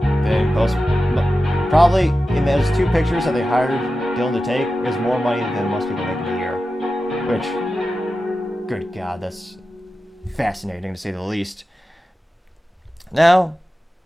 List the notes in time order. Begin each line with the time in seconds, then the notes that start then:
0.02 C#2 G#3 D#4 F#4 A#4
0.30 F#1 F#3 G#3 D#4 F#4 A#4
0.57 A#1 G#3 D#4 F#4 A#4
0.73 D#4 F#4 A#4
0.87 F#1 F#3 G#3 D#4 F#4 A#4
1.15 F#1 G#3 D#4 F#4 A#4
1.44 F#3 G#3 D#4 F#4 A#4
1.71 G#1 G#3 D#4 F#4 A#4
1.85 D#4 F#4 A#4
2.01 C#2
2.28 A#1 G#3 D#4 F#4 A#4
2.56 G#1 F#3 G#3 D#4 F#4 A#4
2.84 A#1 G#3 D#4 F#4 A#4
2.99 D#4 F#4 A#4
3.13 B2 D#3 A#3 C#4 F#4 A#4
3.41 A#3 C#4 F#4 A#4
3.69 B2 D#3 A#3 C#4 F#4 A#4
3.98 A#3 C#4 F#4 A#4
4.13 A#3 C#4 F#4 A#4
4.56 A#3 C#4 F#4 A#4
4.84 B2 D#3 A#3 C#4 F#4 A#4
5.11 A#3 C#4 F#4 A#4
5.25 A#3 C#4 F#4 A#4
5.40 B2 D#3 A#3 C#4 F#4 A#4
5.67 A#3 C#4 F#4 A#4
5.96 B2 D#3 A#3 C#4 F#4 A#4
6.23 A#3 C#4 F#4 A#4
6.38 A#3 C#4 F#4 A#4
6.80 A#3 C#4 F#4 A#4
7.09 B2 D#3 A#3 C#4 F#4 A#4
7.37 A#3 C#4 F#4 A#4
7.51 A#3 C#4 F#4 A#4
7.60 F#3
7.67 G#3
7.72 D#4
7.76 F#4 A#4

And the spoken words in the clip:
than most. Probably in those two pictures that they hired Dylan to take was more money than most people make in a year. Which, good God, that's fascinating to say the least. Now,